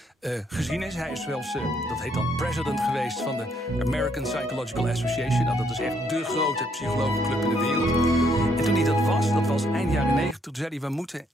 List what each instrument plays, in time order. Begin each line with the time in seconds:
0.55 double bass section E1, cello section E2
0.69 violin section D#5
0.83 violin section E5
1.09 viola section G#3 B3, violin section E4 B4 F#5
1.33 violin section G#5
1.60 double bass section D#2, cello section D#2, viola section A3 B3, violin section F#4 B4 B5
1.87 violin section A5
2.12 double bass section E1, cello section E2, violin section C#6
2.41 violin section B5
2.66 viola section G#3 B3, violin section E4 B4 G#5
3.06 violin section F#5
3.20 viola section G#3 B3, violin section E4 B4 E5
3.46 violin section B4
3.71 double bass section B1, cello section B2
3.85 violin section B4
3.98 violin section C#5
4.24 viola section F#3 B3, violin section F#4 B4 D#5
4.50 violin section E5
4.74 double bass section A#1, cello section A#2, viola section F#3 E4, violin section F#4 C#5 F#5
5.02 violin section E5
5.27 double bass section B1, cello section B2, violin section G#5
5.54 violin section F#5
5.80 viola section F#3 D#4, violin section F#4 B4 E5
6.18 violin section D#5
6.29 viola section F#3 D#4, violin section F#4 B4 B5
6.56 violin section A5
6.81 double bass section G#1, cello section G#2, viola section E3 E4, violin section G#3 B4 B5
6.95 violin section B3
7.08 violin section E4
7.21 violin section G#4
7.33 violin section E4
7.47 violin section B3
7.57 violin section G#3 D#6
7.71 violin section B3
7.83 double bass section E1, cello section E2, violin section G#3 C#6
7.97 violin section B3
8.09 violin section E4
8.23 violin section G#4
8.34 double bass section G#1, cello section G#2, violin section G#3 B5
8.48 violin section B3
8.60 violin section E4 B5
8.73 violin section G#4
8.85 violin section E4 G#5
8.99 violin section B3
9.11 violin section G#3
9.26 violin section B3
9.38 violin section E4
9.51 violin section G#4
9.65 violin section E4
9.78 violin section B3
9.87 double bass section C#2, cello section C#2, viola section F3 C#4, violin section B3 B4 G#5
10.01 violin section C#4
10.14 violin section F4
10.26 violin section G#4